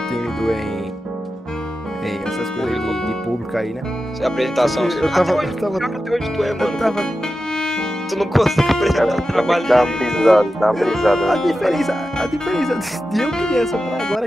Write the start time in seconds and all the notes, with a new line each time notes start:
Already playing: F#3 G#3 A#3 C#4 D#4
0.26 D#2 C#4
0.65 F#3 G#3 A#3 C#4
1.05 F#3 G#3 A#3 C#4
1.45 D#2 A#3
1.84 F#3 G#3 A#3 C#4
2.24 F#3 G#3 A#3 C#4 D#4
2.64 D#2 F#4
3.02 F#3 G#3 A#3 C#4
3.42 F#3 G#3 A#3 C#4
3.82 B1 B2 A3
4.21 E3 A3 B3 C#4
4.62 E3 A3 B3 C#4 D#4
5.01 F#1 C#4
5.41 E3 A3 B3 C#4
5.80 E3 A3 B3 C#4
6.19 F#1 F#2 A3
6.59 E3 A3 B3 C#4
6.97 E3 A3 B3 C#4
7.23 D#4
7.38 G#2
7.77 F#3 G#3 A#3 C4
8.16 F#3 G#3 A#3 C4
8.46 D#4
8.56 C#2 F4
8.96 F3 C4 C#4 D#4
9.24 C#4
9.35 F3 C4 C#4 D#4
9.64 C#4
9.75 G#1 D#4
10.15 F3 C4 C#4 D#4
10.54 F3 C4 C#4 D#4
10.74 C#4
10.81 D#4
10.94 G#1 F4
11.33 F3 C4 C#4 D#4
11.55 B3
11.60 C4
11.72 F3 C4 C#4 D#4
12.13 G#1 C#4
12.40 D#4
12.53 F3 C4 C#4 D#4
12.92 F3 C4 C#4 D#4
13.18 D#4
13.31 G#1 F4
13.71 F3 C4 C#4 D#4
13.99 C#4
14.11 F3 C4 C#4 D#4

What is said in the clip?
tímido em, em essas coisas de, Público. de público aí, né? A apresentação. Eu tava- até, hoje, eu tava- até hoje tu é, mano. eu tava. Tu não consegue apresentar Cara, o trabalho dá direito. brisada, dá uma brisada. A diferença, a diferença de eu criança pra agora